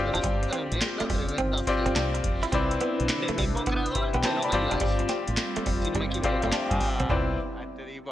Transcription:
Already playing: G1 G3 C4 F4 G4 D5
0.14 F1 D4, closed hi-hat
0.24 G1 G3, kick, closed hi-hat
0.43 muted clean electric guitar stroke, closed hi-hat
0.53 C4, closed hi-hat
0.72 A1, closed hi-hat
0.81 muted clean electric guitar stroke, snare, clap, closed hi-hat
1.00 A3, muted fingered electric bass stroke, closed hi-hat
1.10 F1 G3, kick, open hi-hat
1.29 closed hi-hat
1.38 G1 C4, kick, closed hi-hat
1.58 closed hi-hat
1.67 C4 F4 G4 D5, muted clean electric guitar stroke, kick, closed hi-hat
1.86 G1 C4, closed hi-hat
1.96 C2 D4, snare, clap, closed hi-hat
2.14 muted clean electric guitar stroke, closed hi-hat
2.24 F1, kick, closed hi-hat
2.43 E4, closed hi-hat
2.52 C2 C3 C4 D4 E4 B4 D5, kick, closed hi-hat
2.71 muted clean electric guitar stroke, closed hi-hat
2.81 B3, closed hi-hat
3.00 B1, closed hi-hat
3.09 muted clean electric guitar stroke, snare, clap, closed hi-hat
3.28 A3, muted fingered electric bass stroke, closed hi-hat
3.38 C2 G3, kick, open hi-hat
3.57 closed hi-hat
3.66 B3, kick, closed hi-hat
3.86 closed hi-hat
3.95 G4 E5, muted fingered electric bass stroke, muted clean electric guitar stroke, kick, closed hi-hat
4.14 B1 B3 B4 G5, closed hi-hat
4.23 C4 C5 A5, snare, clap, closed hi-hat
4.42 D5 B5, muted clean electric guitar stroke, closed hi-hat
4.51 G1 G3 C4 F4 G4 D5, closed hi-hat
4.71 F1 D4, closed hi-hat
4.80 G1 G3, kick, closed hi-hat
4.99 muted clean electric guitar stroke, closed hi-hat
5.09 C4, snare, closed hi-hat
5.28 A1, closed hi-hat
5.37 muted clean electric guitar stroke, snare, clap, closed hi-hat
5.56 A3, muted fingered electric bass stroke, closed hi-hat
5.66 F1 G3, kick, open hi-hat
5.85 closed hi-hat
5.95 G1 G3, kick, closed hi-hat
6.14 closed hi-hat
6.23 C4 F4 G4 D5 F5, muted clean electric guitar stroke, kick, closed hi-hat
6.42 G1 A3, closed hi-hat
6.52 D4 G5, snare, clap, closed hi-hat
6.71 G2, muted clean electric guitar stroke, kick, closed hi-hat
6.81 kick, open hi-hat
7.00 B1 C4, closed hi-hat
7.09 C2 C4 E4 B4 D5, kick, floor tom

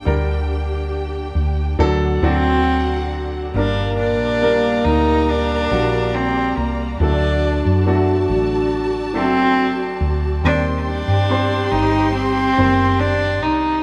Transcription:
Already playing: A#3 D4 G5
0.05 D2 D3 G3 D4 G4 A#4
1.35 D2
1.79 D2 D3 F#3 D4 F#4 A4 F#5
2.22 D2 F#3 C4 D4 F#4
3.53 G1 G2 A#2 G3 A#3 D4 A#4 D5 A#5
3.98 D4
4.20 A#1
4.42 G3 A#3 A#4 D5
4.84 D2 D#4
5.29 D4
5.71 A#1 G3 A#3 D4 F#4
6.14 C4
6.57 C2 A#3
7.00 D2 D3 F#3 A3 D4 F#4 A4 A5
7.65 F#2
7.87 F#3 A3 D4 F#4
8.29 A1
9.14 F#1 F#3 A3 C4 D4 A4
10.01 D2
10.42 D#2 D#3 G3 C4 D4 G4 C5 G5 C6
10.87 D4
11.08 G2
11.29 G3 C4 G4 C5
11.71 G1 D#4
12.14 C4
12.57 F#1 D#3 G3 C4 C5
13.00 D4
13.42 C2 D#4

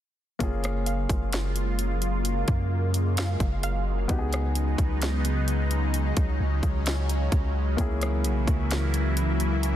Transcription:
0.39 F#1 C#3 F#3 G#3 A#3 C#4 F4, kick, closed hi-hat
0.43 G#4
0.64 cross-stick, closed hi-hat
0.86 F5, closed hi-hat
1.09 F#1, kick, closed hi-hat
1.33 snare, closed hi-hat
1.56 closed hi-hat
1.79 closed hi-hat
2.02 closed hi-hat
2.25 closed hi-hat
2.48 F#2, kick, closed hi-hat
2.94 closed hi-hat
3.17 F5, snare, closed hi-hat
3.40 F#1, kick, closed hi-hat
3.63 F5, closed hi-hat
4.08 C#2 B3 D#4 F#4, kick, closed hi-hat
4.12 G4
4.19 G#4
4.33 cross-stick, closed hi-hat
4.55 closed hi-hat
4.78 C#2, kick, closed hi-hat
5.02 snare, closed hi-hat
5.25 closed hi-hat
5.48 closed hi-hat
5.71 closed hi-hat
5.94 C#4, closed hi-hat
6.17 C#2, kick, closed hi-hat
6.40 C#2
6.63 C#2, kick, closed hi-hat
6.86 snare, closed hi-hat
7.09 closed hi-hat
7.32 C#2, kick, closed hi-hat
7.77 E3 A#3 C#4 E4 G#4, kick, closed hi-hat
8.02 cross-stick, closed hi-hat
8.24 B1, closed hi-hat
8.48 C#2, kick, closed hi-hat
8.71 snare, closed hi-hat
8.94 closed hi-hat
9.17 closed hi-hat
9.40 closed hi-hat
9.63 closed hi-hat

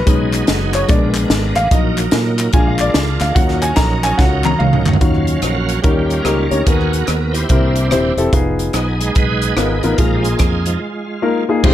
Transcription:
Already playing: B4
0.06 B1 F#3 G#3 B3 C#4 D#4 G#4, kick, closed hi-hat
0.33 clap, closed hi-hat
0.47 F#1, snare, closed hi-hat
0.74 C#5, clap, closed hi-hat
0.88 A#1 G#3 B3 D4 A#4 D5, kick, closed hi-hat
1.15 clap, closed hi-hat
1.30 G#1, snare, closed hi-hat
1.56 A1 F5, clap, closed hi-hat
1.71 A#1 F#3 A#3 D#4 A#4 D#5, kick, closed hi-hat
1.97 clap, closed hi-hat
2.11 A#2, snare, closed hi-hat
2.38 clap, closed hi-hat
2.53 A#1 G#3 C#4 D4 F4 A#4 G#5, kick, closed hi-hat
2.59 D4
2.67 F5
2.79 D5, clap, closed hi-hat
2.94 C#2, snare, closed hi-hat
3.21 D2 F5, snare, clap, closed hi-hat
3.35 D#2 F#3 C#4 D#4 F4 A#4 F#5, kick, closed hi-hat
3.48 snare
3.62 G#5, clap, closed hi-hat
3.76 A#1 A#5, kick, snare, closed hi-hat
4.03 G#5, clap, closed hi-hat
4.18 C#2 F#3 C#4 F4 F#5, kick, snare
4.44 A#5, clap, high tom
4.59 C#2 F5, mid tom
4.73 mid tom
4.86 D2, clap, floor tom
4.93 floor tom
5.01 D#2 D#3 F#3 C#4 D#4 F4 F#4 F5, kick, closed hi-hat
5.14 cross-stick
5.27 closed hi-hat
5.41 A#1 A#3 C#4 F#4, cross-stick, closed hi-hat
5.69 closed hi-hat
5.82 D#2 D#3 G3 A#3 C#4 D#4 F4 F#4 G4 A#4, kick, closed hi-hat
5.89 G4
6.10 closed hi-hat
6.20 G#4 A#4
6.25 C#2 C#4 D#4 G4 A#4, cross-stick, closed hi-hat
6.49 D2 C#4 D#4 G4 A#4 C#5, cross-stick, closed hi-hat
6.64 D#2 D#3 B3 F#4 G#4 A#4, kick, closed hi-hat
6.80 cross-stick
6.90 F#4, closed hi-hat
7.05 D#2 G#4, cross-stick, closed hi-hat
7.32 E4 G4 C5, closed hi-hat
7.48 C2 C3 A#3 C4 D4 E4 G4 A#4, kick, closed hi-hat
7.76 closed hi-hat
7.91 D#1 C4 E4 G4 C5, cross-stick, closed hi-hat
8.17 E1 C4 E4 G4 A4, closed hi-hat
8.32 F1 B3 D#4 F4 G#4, kick, closed hi-hat
8.59 closed hi-hat
8.73 B1 B3 D#4 G#4, cross-stick, closed hi-hat
9.00 G#3 B3 D#4, closed hi-hat
9.15 B1 D#4 G#4 B4, kick, closed hi-hat
9.42 closed hi-hat
9.57 G#1 B3 D#4 F4 A#4, cross-stick, closed hi-hat
9.81 A1 B3 D#4 F4 A#4 B4, closed hi-hat
9.97 A#1 A#2 F3 G#3 A#3 D#4 F4 G#4 A#4, kick, closed hi-hat
10.14 G4
10.23 D#4 F4 G#4, closed hi-hat
10.39 F2, kick, cross-stick, closed hi-hat
10.65 F3 G#3 D#4 F4, closed hi-hat
11.22 A#3 D#4 F4 A#4
11.49 A#3 D#4 F4 G#4
11.63 F1 F3 G#3 C4 D#4 F4 G4 G5, kick, crash

